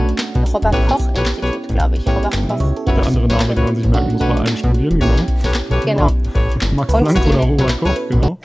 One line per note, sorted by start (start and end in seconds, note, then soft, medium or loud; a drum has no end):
0.00 0.75 A3 medium
0.00 0.72 C#4 medium
0.00 0.74 D4 medium
0.00 0.75 F#4 loud
0.09 closed hi-hat medium
0.18 snare loud
0.18 clap loud
0.18 closed hi-hat medium
0.35 0.44 B2 loud
0.35 kick loud
0.35 closed hi-hat soft
0.46 closed hi-hat medium
0.62 0.71 E1 loud
0.62 closed hi-hat soft
0.72 0.94 A1 loud
0.72 1.71 B3 medium
0.72 1.72 C#4 medium
0.72 1.72 E4 medium
0.72 0.90 G4 medium
0.72 1.72 G4 medium
0.72 0.90 A4 medium
0.72 0.90 B4 medium
0.72 0.90 C#5 loud
0.72 kick loud
0.72 closed hi-hat medium
0.89 snare medium
0.89 closed hi-hat soft
0.99 kick medium
0.99 closed hi-hat medium
1.16 1.24 B1 medium
1.16 1.28 G4 medium
1.16 1.28 A4 medium
1.16 1.28 B4 medium
1.16 1.28 C#5 medium
1.16 kick medium
1.16 snare medium
1.16 closed hi-hat medium
1.26 snare loud
1.26 clap medium
1.26 closed hi-hat medium
1.42 1.51 B1 medium
1.42 1.54 G4 medium
1.42 1.55 A4 medium
1.42 1.55 B4 medium
1.42 1.55 C#5 medium
1.42 closed hi-hat soft
1.53 closed hi-hat medium
1.69 1.78 A1 medium
1.69 kick medium
1.69 closed hi-hat soft
1.80 kick loud
1.80 closed hi-hat medium
1.96 2.00 A1 soft
1.96 closed hi-hat soft
2.06 2.19 A1 medium
2.06 2.81 B3 medium
2.06 2.81 C#4 medium
2.06 2.81 E4 medium
2.06 2.24 G4 medium
2.06 2.81 G4 medium
2.06 2.24 A4 medium
2.06 2.24 B4 medium
2.06 2.24 C#5 medium
2.06 kick medium
2.06 closed hi-hat medium
2.23 closed hi-hat medium
2.33 2.46 G1 loud
2.33 snare loud
2.33 clap medium
2.33 closed hi-hat medium
2.49 2.60 E5 medium
2.49 closed hi-hat soft
2.60 2.73 C#2 medium
2.60 2.76 C#5 medium
2.60 closed hi-hat medium
2.77 3.02 A4 medium
2.77 closed hi-hat soft
2.86 3.08 F#1 loud
2.86 3.86 B3 medium
2.86 3.86 C#4 medium
2.86 3.04 E4 medium
2.86 3.86 E4 medium
2.86 3.04 F#4 medium
2.86 3.86 F#4 medium
2.86 3.04 B4 medium
2.86 3.04 C#5 medium
2.86 kick loud
2.86 closed hi-hat medium
3.03 snare medium
3.03 closed hi-hat medium
3.14 kick medium
3.14 closed hi-hat medium
3.30 3.38 B1 medium
3.30 3.42 E4 medium
3.30 3.42 F#4 medium
3.30 3.42 B4 medium
3.30 3.42 C#5 medium
3.30 kick medium
3.30 snare medium
3.30 closed hi-hat medium
3.40 snare loud
3.40 clap medium
3.40 closed hi-hat medium
3.57 3.65 C#2 medium
3.57 3.69 E4 medium
3.57 3.69 F#4 medium
3.57 3.69 B4 medium
3.57 3.69 C#5 medium
3.57 closed hi-hat soft
3.67 closed hi-hat medium
3.83 3.92 A1 medium
3.83 kick medium
3.83 closed hi-hat soft
3.93 4.07 B1 loud
3.93 4.19 A3 medium
3.93 4.19 C#4 medium
3.93 4.19 D4 medium
3.93 4.19 F#4 loud
3.93 closed hi-hat medium
4.10 closed hi-hat soft
4.20 4.34 B1 medium
4.20 4.95 A3 medium
4.20 4.95 C#4 medium
4.20 4.38 D4 medium
4.20 4.95 D4 medium
4.20 4.95 F#4 medium
4.20 4.38 A4 medium
4.20 4.38 B4 medium
4.20 4.38 C#5 medium
4.20 kick medium
4.20 closed hi-hat medium
4.37 closed hi-hat medium
4.47 snare loud
4.47 clap loud
4.47 closed hi-hat medium
4.63 4.72 B2 loud
4.63 kick loud
4.63 closed hi-hat soft
4.74 closed hi-hat medium
4.91 4.99 E1 medium
4.91 closed hi-hat soft
5.01 5.22 A1 loud
5.01 6.00 B3 medium
5.01 6.00 C#4 medium
5.01 6.00 E4 medium
5.01 5.18 G4 medium
5.01 6.01 G4 medium
5.01 5.18 A4 medium
5.01 5.18 B4 medium
5.01 5.19 C#5 loud
5.01 kick loud
5.01 closed hi-hat medium
5.17 snare medium
5.17 closed hi-hat soft
5.28 kick medium
5.28 closed hi-hat medium
5.44 5.53 B1 medium
5.44 5.56 G4 medium
5.44 5.56 A4 medium
5.44 5.56 B4 medium
5.44 5.56 C#5 medium
5.44 kick medium
5.44 snare medium
5.44 closed hi-hat medium
5.54 snare loud
5.54 clap medium
5.54 closed hi-hat medium
5.71 5.79 B1 medium
5.71 5.83 G4 medium
5.71 5.83 A4 medium
5.71 5.83 B4 medium
5.71 5.83 C#5 medium
5.71 closed hi-hat soft
5.82 closed hi-hat medium
5.98 6.06 A1 medium
5.98 kick medium
5.98 closed hi-hat soft
6.08 kick medium
6.08 closed hi-hat medium
6.25 6.29 A1 soft
6.25 closed hi-hat soft
6.35 6.48 A1 medium
6.35 6.52 G4 medium
6.35 6.52 A4 medium
6.35 6.52 B4 medium
6.35 6.53 C#5 medium
6.35 kick medium
6.35 closed hi-hat medium
6.52 closed hi-hat medium
6.61 6.75 G1 loud
6.61 snare loud
6.61 clap loud
6.61 closed hi-hat medium
6.78 6.88 C#5 medium
6.78 closed hi-hat soft
6.89 7.02 C#2 loud
6.89 7.04 B4 medium
6.89 closed hi-hat medium
7.05 7.30 G4 medium
7.05 closed hi-hat soft
7.15 7.37 F#1 loud
7.15 8.14 B3 medium
7.15 8.14 C#4 medium
7.15 7.33 E4 medium
7.15 8.15 E4 medium
7.15 7.33 F#4 medium
7.15 7.43 F#4 medium
7.15 7.33 B4 medium
7.15 7.33 C#5 loud
7.15 kick loud
7.15 closed hi-hat medium
7.32 snare medium
7.32 closed hi-hat medium
7.42 kick medium
7.42 closed hi-hat medium
7.58 7.67 B1 medium
7.58 7.70 E4 medium
7.58 7.71 F#4 medium
7.58 7.71 B4 medium
7.58 7.71 C#5 medium
7.58 kick medium
7.58 snare medium
7.58 closed hi-hat medium
7.69 snare loud
7.69 clap medium
7.69 closed hi-hat medium
7.85 7.94 C#2 medium
7.85 7.97 E4 medium
7.85 7.97 F#4 medium
7.85 7.95 A4 medium
7.85 7.97 B4 medium
7.85 7.98 C#5 medium
7.85 closed hi-hat soft
7.96 8.11 B4 medium
7.96 closed hi-hat medium
8.12 8.21 A1 medium
8.12 8.22 F#4 medium
8.12 kick medium
8.12 closed hi-hat soft
8.22 8.28 B1 loud
8.22 8.28 A3 medium
8.22 8.28 C#4 medium
8.22 8.28 D4 medium
8.22 8.28 F#4 loud
8.22 closed hi-hat medium